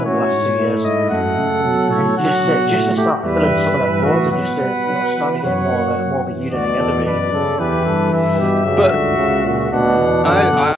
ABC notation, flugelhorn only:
X:1
M:4/4
L:1/8
Q:1/4=113
K:F#m
V:1 name="Flugelhorn"
F z E2 A4 | [K:Bm] F3 G B3 F | B4 c3 z | F A B A G A B G |
F4 D D3 |]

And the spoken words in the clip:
know the last two years and just to just to start filling some of them holes and just to you know start to get more of a more of a unit together really But I,